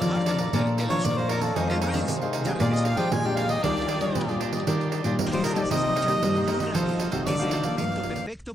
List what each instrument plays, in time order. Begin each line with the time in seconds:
Already playing: cavaquinho D5 F5 A#5, harmonica D5
0.01 nylon-string guitar F2 F3, pandeiro
0.15 nylon-string guitar F3 A3 D4, cavaquinho D5 F5 A#5, pandeiro
0.26 cavaquinho A4 D5 F5 A#5, pandeiro
0.38 cavaquinho D5 F5 A#5, pandeiro
0.53 nylon-string guitar A#2 F3 A3 D4, cavaquinho A4 D5 F5 A#5, pandeiro
0.67 pandeiro
0.78 cavaquinho A4 D5 F5 A#5, pandeiro
0.90 nylon-string guitar F3 A3 D4, cavaquinho A4 D5 F5 A#5, harmonica C#5, pandeiro
1.05 nylon-string guitar F2 A#2, harmonica D5, pandeiro
1.18 nylon-string guitar F3 A3 D4, harmonica C5, cavaquinho D5 F5 A#5, pandeiro
1.29 cavaquinho A4 D5 F5 A#5, harmonica A#4, pandeiro
1.41 harmonica A4, cavaquinho D5 F5 A#5, pandeiro
1.56 nylon-string guitar F2 D#3 G#3 C4, cavaquinho D#4 G#4 C5 F5, harmonica G#4, pandeiro
1.70 harmonica F4, pandeiro
1.81 cavaquinho D#4 G#4 C5 F5, pandeiro
1.93 nylon-string guitar D#3 G#3 C4, cavaquinho G#4 C5 F5, pandeiro
2.08 nylon-string guitar C3, pandeiro
2.21 nylon-string guitar D#3 G#3 C4, cavaquinho G#4 C5 F5, pandeiro
2.33 cavaquinho D#4 G#4 C5 F5, pandeiro
2.45 nylon-string guitar G#3 D4 G4, cavaquinho G#4 C5 F5, pandeiro
2.60 nylon-string guitar A#2, cavaquinho G#4 A#4 D5 F5, harmonica D5, pandeiro
2.73 harmonica D#5, pandeiro
2.85 cavaquinho G#4 A#4 D5 F5, harmonica F5, pandeiro
2.97 nylon-string guitar F3 G#3 D4 G4, cavaquinho G#4 A#4 D5 F5, harmonica G5, pandeiro
3.12 nylon-string guitar F2 A#2, harmonica G#5, pandeiro
3.25 nylon-string guitar G#3 D4 G4, cavaquinho A#4 D5 F5, harmonica G5, pandeiro
3.36 cavaquinho G#4 A#4 D5 F5, harmonica F5, pandeiro
3.48 cavaquinho A#4 D5 F5, harmonica D#5, pandeiro
3.63 nylon-string guitar D#3 G3 D4 F4, cavaquinho D4 G4 D5 D#5, harmonica D5, pandeiro
3.77 pandeiro
3.88 cavaquinho D4 G4 D5 D#5, pandeiro
4.00 nylon-string guitar G3 D4 F4, cavaquinho G4 D5 D#5, pandeiro
4.15 nylon-string guitar A#2, pandeiro
4.28 nylon-string guitar G3 D4 F4, cavaquinho G4 D5 D#5, pandeiro
4.40 cavaquinho D4 G4 D5 D#5, pandeiro
4.53 cavaquinho G4 D5 D#5, pandeiro
4.67 nylon-string guitar D#3 G3 D4 F4, cavaquinho D4 G4 D5 D#5, pandeiro
4.81 pandeiro
4.92 cavaquinho D4 G4 D5 D#5, pandeiro
5.04 nylon-string guitar A#2 G3 D4 F4, cavaquinho D4 G4 D5 D#5, pandeiro
5.19 nylon-string guitar A#2 D#3, pandeiro
5.32 nylon-string guitar G3 D4 F4, cavaquinho G4 D5 D#5, harmonica C5, pandeiro
5.44 cavaquinho D4 G4 D5 D#5, harmonica A#4, pandeiro
5.54 nylon-string guitar A#3 D#4 G4, cavaquinho G4 D5 D#5, harmonica A4, pandeiro
5.62 harmonica D5
5.70 nylon-string guitar C3, cavaquinho D#4 A#4 C5 D#5, harmonica D#5, pandeiro
5.84 pandeiro
5.95 cavaquinho D#4 A#4 C5 D#5, pandeiro
6.07 nylon-string guitar A#3 D#4 G4, cavaquinho A#4 C5 D#5, pandeiro
6.23 nylon-string guitar G2 G3, pandeiro
6.35 nylon-string guitar A#3 D#4 G4, cavaquinho A#4 C5 D#5, pandeiro
6.47 cavaquinho D#4 A#4 C5 D#5, pandeiro
6.59 nylon-string guitar A3 D#4 F#4, cavaquinho A#4 C5 D#5, pandeiro
6.74 nylon-string guitar F3, cavaquinho D#4 A4 C5 F5, pandeiro
6.88 pandeiro
6.99 cavaquinho D#4 A4 C5 F5, pandeiro
7.11 nylon-string guitar C3 A3 D#4 F#4, cavaquinho D#4 A4 C5 F5, pandeiro
7.26 nylon-string guitar C3 D3, harmonica D5, pandeiro
7.39 nylon-string guitar A3 D#4 F#4, cavaquinho A4 C5 F5, pandeiro
7.51 cavaquinho D#4 A4 C5 F5, pandeiro
7.63 nylon-string guitar F3 A#3 D4, cavaquinho A4 C5 F5, pandeiro
7.77 nylon-string guitar G2, harmonica F5, pandeiro
7.92 pandeiro
8.03 nylon-string guitar F3 A#3 D4, pandeiro
8.16 pandeiro